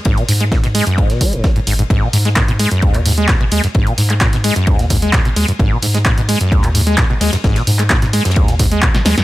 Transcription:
<<
  \new Staff \with { instrumentName = "Acid bass" } { \clef bass \time 4/4 \key gis \minor \tempo 4 = 130 gis,16 b,16 gis,16 gis16 ais,16 b,16 gis16 fis,16 gis,16 b,16 gis16 gis,16 gis16 gis,16 gis,16 gis,16 | gis,16 b,16 gis,16 gis16 ais,16 b,16 gis16 fis,16 gis,16 b,16 gis,16 gis16 ais,16 b,16 gis16 fis,16 | gis,16 b,16 gis,16 gis16 ais,16 b,16 gis16 fis,16 gis,16 b,16 gis,16 gis16 ais,16 b,16 gis16 fis,16 | gis,16 b,16 gis,16 gis16 ais,16 b,16 gis16 fis,16 gis,16 b,16 gis,16 gis16 ais,16 b,16 gis16 fis,16 |
gis,16 b,16 gis,16 gis16 ais,16 b,16 gis16 fis,16 gis,16 b,16 gis,16 gis16 ais,16 b,16 gis16 fis,16 | }
  \new Staff \with { instrumentName = "Analog synth bass" } { \clef bass \time 4/4 \key gis \minor gis,,16 r16 gis,4~ gis,16 r4 fis,,16 r8 gis,,8 | gis,,16 r16 gis,4~ gis,16 r16 dis,4~ dis,16 gis,,16 dis,16 r16 | gis,,16 r16 gis,4~ gis,16 r16 dis,4~ dis,16 gis,,16 dis,16 r16 | gis,,16 r16 gis,4~ gis,16 r16 dis,4~ dis,16 gis,,16 dis,16 r16 |
gis,,16 r16 gis,4~ gis,16 r16 dis,4~ dis,16 gis,,16 dis,16 r16 | }
  \new DrumStaff \with { instrumentName = "Drums" } \drummode { \time 4/4 <bd cymr>16 <hh cymr>16 <hho cymr>16 <hh cymr>16 <bd cymr sn>16 <hh sn>16 <hho cymr>16 <hh cymr>16 <bd cymr>16 <hh sn>16 <hho bd cymr>16 hh16 <bd cymr sn>16 hh16 <hho cymr>16 hh16 | <bd cymr>8 <hho cymr>16 <hh sn>16 <hc bd cymr sn>16 hh16 <hho cymr>16 hh16 <bd cymr>16 <hc hh cymr>16 <hho cymr>16 hh16 <hc bd cymr sn>16 cymr16 <hho cymr>16 <hh sn>16 | <bd cymr>16 <hh cymr>16 <hho cymr>16 <hc hh cymr>16 <hc bd cymr sn>16 <hh sn>16 <hho cymr>16 <hh cymr>16 <bd cymr>16 <hh sn>16 <hho bd cymr>16 hh16 <hc bd cymr sn>16 hh16 <hho cymr>16 hh16 | <bd cymr>8 <hho cymr>16 <hh sn>16 <hc bd cymr sn>16 hh16 <hho cymr>16 hh16 <bd cymr>16 <hc hh cymr>16 <hho cymr>16 hh16 <hc bd cymr sn>16 cymr16 <hho cymr sn>16 <hh cymr sn>16 |
<bd cymr sn>16 <hh cymr sn>16 <hho sn>16 <hc hh cymr>16 <hc bd cymr sn>16 <hh sn>16 <hho cymr>16 <hh cymr sn>32 <cymr sn>32 <bd cymr>16 <hh sn>16 <hho bd cymr>16 hh16 <hc bd cymr>16 <hh sn>16 <hho cymr sn>16 <hh sn>16 | }
>>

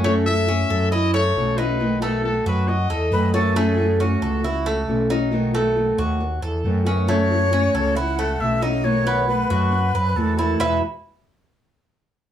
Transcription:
<<
  \new Staff \with { instrumentName = "Trumpet" } { \time 4/4 \key b \mixolydian \tempo 4 = 136 cis''8 e''4. dis''8 cis''4 b'8~ | b'8 a'8 a'8 b'8 dis''4. r8 | r1 | r1 |
r1 | r1 | r1 | }
  \new Staff \with { instrumentName = "Flute" } { \time 4/4 \key b \mixolydian r1 | r2. b'8 a'8 | gis'4 fis'2 r4 | r1 |
cis''2 fis''4 e''8 dis''8 | cis''4 b'2 a'4 | gis'8 r2. r8 | }
  \new Staff \with { instrumentName = "Cuban tres" } { \time 4/4 \key b \mixolydian a4 cis'8 a'8 e'8 a4 dis'8~ | dis'8 a4 fis'4 a'4 cis'8 | a4 cis'8 a'8 e'8 a4 dis'8~ | dis'8 a4 fis'4 a'4 cis'8 |
a4 cis'8 a'8 e'8 a4 dis'8~ | dis'8 b4 fis'4 b'4 e'8 | <e' b' e''>8 r2. r8 | }
  \new Staff \with { instrumentName = "Steel-string acoustic guitar" } { \time 4/4 \key b \mixolydian <cis e a cis' fis'>8 <e a cis' fis'>8 <e a cis' fis'>4 r4 <e a cis' fis'>8 <e a cis' fis'>8 | <b, dis a b fis'>8 <dis a b fis'>8 <dis a b fis'>4 r4 <dis a b fis'>8 <dis a b fis'>8 | <cis e a cis' fis'>8 <e a cis' fis'>8 <e a cis' fis'>4 r4 <e a cis' fis'>8 <e a cis' fis'>8 | <b, dis a b fis'>8 <dis a b fis'>8 <dis a b fis'>4 r4 <dis a b fis'>8 <dis a b fis'>8 |
<cis e a cis' fis'>8 <e a cis' fis'>8 <e a cis' fis'>4 r4 <e a cis' fis'>8 <e a cis' fis'>8 | <b, dis a b fis'>8 <dis a b fis'>8 <dis a b fis'>4 r4 <dis a b fis'>8 <dis a b fis'>8 | <e, b, e gis b fis'>8 r2. r8 | }
  \new Staff \with { instrumentName = "FM bass" } { \clef bass \time 4/4 \key b \mixolydian fis,4. fis,4. b,,4~ | b,,4. fis,4 e,8 fis,4~ | fis,4. cis,4. b,,4~ | b,,4. dis,4 e,8 fis,4~ |
fis,4. cis,4. b,,4~ | b,,4. fis,4 fis,8 e,4 | e,8 r2. r8 | }
>>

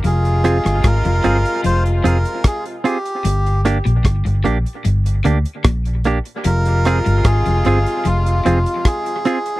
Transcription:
<<
  \new Staff \with { instrumentName = "Melodica" } { \time 4/4 \key f \dorian \tempo 4 = 75 aes'4 bes'4 c''8 bes'8 aes'8 g'8~ | g'8 r2. r8 | bes'4 aes'4 f'4 aes'4 | }
  \new Staff \with { instrumentName = "Clean electric guitar" } { \time 4/4 \key f \dorian r8 <c' f' aes'>8 r8 <c' f' aes'>8 r8 <c' f' aes'>8 r8 <c' f' aes'>8 | r8 <bes d' g'>8 r8 <bes d' g'>8 r8 <bes d' g'>8 r8 <bes d' g'>8 | r8 <c' f' aes'>8 r8 <c' f' aes'>8 r8 <c' f' aes'>8 r8 <c' f' aes'>8 | }
  \new Staff \with { instrumentName = "Horn section" } { \clef bass \time 4/4 \key f \dorian <c aes f'>2.~ <c aes f'>8 r8 | r1 | <c aes f'>2.~ <c aes f'>8 r8 | }
  \new Staff \with { instrumentName = "Clean electric guitar" } { \clef bass \time 4/4 \key f \dorian f,8 r16 g,16 aes,16 f,16 g,16 r16 f,8 f,16 r4 r16 | g,8 r16 bes,16 g,16 g,16 bes,16 r16 g,8 d16 r16 bes,8 r8 | f,8 r16 g,16 aes,16 f,16 g,16 r16 f,8 f,16 r4 r16 | }
  \new Staff \with { instrumentName = "Fingered electric bass" } { \clef bass \time 4/4 \key f \dorian f,,8. g,,16 aes,,16 f,,16 g,,16 r16 f,,8 f,,16 r4 r16 | g,,8. bes,,16 g,,16 g,,16 bes,,16 r16 g,,8 d,16 r16 bes,,8. r16 | f,,8. g,,16 aes,,16 f,,16 g,,16 r16 f,,8 f,,16 r4 r16 | }
  \new DrumStaff \with { instrumentName = "Drums" } \drummode { \time 4/4 hh16 hh16 <hh ss>16 <hh ss>16 <hh bd ss>16 hh16 hh16 hh16 hh16 hh16 hh16 hh16 <hh bd ss>16 hh16 hh16 hh16 | hh16 hh16 <hh ss>16 hh16 <hh bd ss>16 hh16 hh16 hh16 hh16 hh16 hh16 hh16 <hh bd ss>16 hh16 hh16 hh16 | hh16 hh16 <hh ss>16 hh16 <hh bd ss>16 hh16 hh16 hh16 hh16 hh16 hh16 hh16 <hh bd ss>16 hh16 hh16 hh16 | }
>>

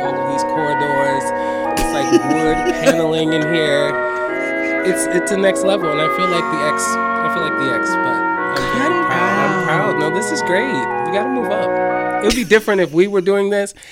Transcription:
<<
  \new Staff \with { instrumentName = "Flute" } { \time 4/4 \key b \major \tempo 4 = 58 ais''4. gis''8 fis''8 e''8 dis''4 | e''4. dis'''8 cis'''4. ais''8 | cis'''4. b''8 ais''8 gis''8 fis''4 | }
  \new Staff \with { instrumentName = "Oboe" } { \time 4/4 \key b \major cis''8 b'8 cis''8 dis''4~ dis''16 r16 b'8 ais'8 | gis'8 b'8 cis''8 gis'8 ais'2 | b'2~ b'8. r16 cis''8 dis''8 | }
  \new Staff \with { instrumentName = "Clarinet" } { \time 4/4 \key b \major dis'4 dis'8 e'8 dis'8. r16 fis'4 | e'4 e'8 fis'8 fis'4 e'4 | dis'4 fis'8. r16 fis'4 dis'4 | }
  \new Staff \with { instrumentName = "French horn" } { \time 4/4 \key b \major b2 b4.~ b16 r16 | cis'4 cis'4 ais8 ais8 gis8 fis8~ | fis4 dis8 gis4~ gis16 r16 fis4 | }
  \new Staff \with { instrumentName = "Bassoon" } { \clef bass \time 4/4 \key b \major gis,2.~ gis,8. r16 | e,2 fis,2 | b,1 | }
>>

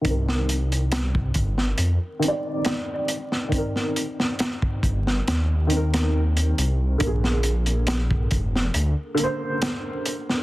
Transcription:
<<
  \new Staff \with { instrumentName = "Upright piano" } { \time 4/4 \key c \minor \tempo 4 = 69 <ees c' bes'>2~ <ees c' bes'>8 <ees c' d''>4. | <ees c' bes'>2~ <ees c' bes'>8 <ees c' bes'>4. | <d bes aes'>2~ <d bes aes'>8 <d bes c''>4. | }
  \new Staff \with { instrumentName = "Detuned saw bass" } { \clef bass \time 4/4 \key c \minor c,4. g,,8 f,8 r4. | r4. g,,8 ees,4. c,8 | bes,,4. f,,8 d,8 r4. | }
  \new DrumStaff \with { instrumentName = "Drums" } \drummode { \time 4/4 <hh bd>16 sn16 hh16 hh16 <hh sn>16 bd16 <hh bd>16 sn16 hh8 hh8 <hh sn>8 hh16 sn16 | <hh bd>16 sn16 hh16 sn16 <hh sn>16 bd16 <hh bd>16 sn16 <hh sn>8 hh16 <hh sn>16 r16 hh16 hh8 | <hh bd>16 sn16 hh16 hh16 <hh sn>16 bd16 <hh bd>16 sn16 hh8 hh8 <hh sn>8 hh16 sn16 | }
>>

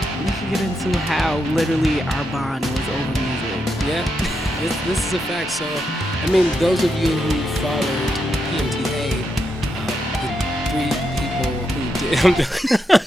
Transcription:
<<
  \new Staff \with { instrumentName = "Lead electric guitar" } { \time 4/4 \key d \minor \tempo 4 = 116 r1 | r1 | r1 | <g' c''>8 <g' c''>8 <g' c''>8 <f' a'>8 <f' a'>8 <f' a'>8 <d' g'>8 <d' g'>8 |
<d' g'>8 a'4 r2 g''16 f''16~ | f''8. f''16 f''4 r4. g''16 f''16 | }
  \new Staff \with { instrumentName = "String section" } { \time 4/4 \key d \minor << { <f c' f''>1 | <d a f'>1~ | <d a f'>1 | r1 |
r1 | r1 | } \\ { g'1 | e'1 | d'1 | r1 |
r1 | r1 | } >> }
  \new Staff \with { instrumentName = "Distorted electric guitar" } { \clef bass \time 4/4 \key d \minor <f, c>16 <f, c>16 <d, a,>16 <f, c>16 <f, c>8 <f, c>16 <g, d g>8 <c g>16 <f, c>16 <f, c>16 <f, c>16 <f, c>16 <f, c>16 <f, c>16 | <d, a,>16 <d, a,>8 r16 <d, a,>16 <e, b, e>8 <d, a,>16 <g, d>16 <f, c>16 <d, a,>16 <d, a,>8 <f, c f>8 <d a>16 | <e, b, e>8 <d, a,>16 <a, e>16 <d, a, d>8 <g, d>16 <d, a,>16 <g, d>16 <d, a,>16 <f, c f>8 <d, a, d>8. <f, c>16 | <d, a, d>8 <d, a,>16 <d, a,>16 <d, a,>8 <d, a,>16 <d, a,>16 <d, a,>8 <d, a,>16 <d, a,>16 <d, a, d>8 <d, a, d>16 <d, a,>16 |
<d, a, d>8 <d, a,>16 <d, a,>16 <d, a,>8 <d, a,>16 <d, a,>16 <d, a,>8 <d, a,>16 <d, a,>16 <d, a, d>8 <d, a, d>16 <d, a,>16 | <f, c f>8 <f, c>16 <f, c>16 <f, c>8 <f, c>16 <f, c>16 <f, c>8 <f, c>16 <f, c>16 <f, c f>8 <f, c f>16 <f, c>16 | }
  \new Staff \with { instrumentName = "Distorted electric guitar" } { \clef bass \time 4/4 \key d \minor <f, c>16 <f, c>16 <d, a,>16 <f, c>16 <f, c>8 <f, c>16 <g, d g>8 <c g>16 <f, c>16 <f, c>16 <f, c>16 <f, c>16 <f, c>16 <f, c>16 | <d, a,>16 <d, a,>8 r16 <d, a,>16 <e, b, e>8 <d, a,>16 <g, d>16 <f, c>16 <d, a,>16 <d, a,>8 <f, c f>8 <d a>16 | <e, b, e>8 <d, a,>16 <a, e>16 <d, a, d>8 <g, d>16 <d, a,>16 <g, d>16 <d, a,>16 <f, c f>8 <d, a, d>8. <f, c>16 | <d, a, d>8 <d, a,>16 <d, a,>16 <d, a,>8 <d, a,>16 <d, a,>16 <d, a,>8 <d, a,>16 <d, a,>16 <d, a, d>8 <d, a, d>16 <d, a,>16 |
<d, a, d>8 <d, a,>16 <d, a,>16 <d, a,>8 <d, a,>16 <d, a,>16 <d, a,>8 <d, a,>16 <d, a,>16 <d, a, d>8 <d, a, d>16 <d, a,>16 | <f, c f>8 <f, c>16 <f, c>16 <f, c>8 <f, c>16 <f, c>16 <f, c>8 <f, c>16 <f, c>16 <f, c f>8 <f, c f>16 <f, c>16 | }
  \new Staff \with { instrumentName = "Picked electric bass" } { \clef bass \time 4/4 \key d \minor f,,16 f,,16 d,,16 f,,16 f,,8 f,,16 g,,8 c,16 f,,16 f,,16 f,,16 f,,16 f,,16 f,,16 | d,,16 d,,8 r16 d,,16 e,,8 d,,16 g,,16 f,,16 d,,16 d,,8 f,,8 d,16 | e,,8 d,,16 a,,16 d,,8 g,,16 d,,16 r2 | d,,4 d,,8 a,,8 d,,8 f,,8 d,,8 d,,8 |
d,,4 d,,8 a,,8 d,,8 f,,8 d,,8 e,,8 | f,,4 f,,8 c,8 f,,8 a,,8 f,,8 f,,8 | }
  \new DrumStaff \with { instrumentName = "Drums" } \drummode { \time 4/4 <bd rb>8 bd8 <rb sn>8. bd16 rb16 bd8. <rb sn>8 bd8 | <bd rb>4 <rb sn>16 bd8. <bd rb>4 <rb sn>16 bd8 bd16 | <bd rb>8 bd8 <rb sn>8 bd8 r4 sn16 tommh16 toml16 tomfh16 | <cymc bd>8 <bd cymr>8 <cymr sn>8 <bd cymr>8 <bd cymr>8 <bd cymr>8 <cymr sn>8 <bd cymr>8 |
<bd cymr>8 <bd cymr>8 <cymr sn>8 <bd cymr>8 <bd cymr>8 <bd cymr>8 <cymr sn>8 <bd cymr>8 | <bd cymr>8 <bd cymr>8 <cymr sn>8 <bd cymr>8 <bd cymr>8 <bd cymr>8 <cymr sn>8 <bd cymr>8 | }
>>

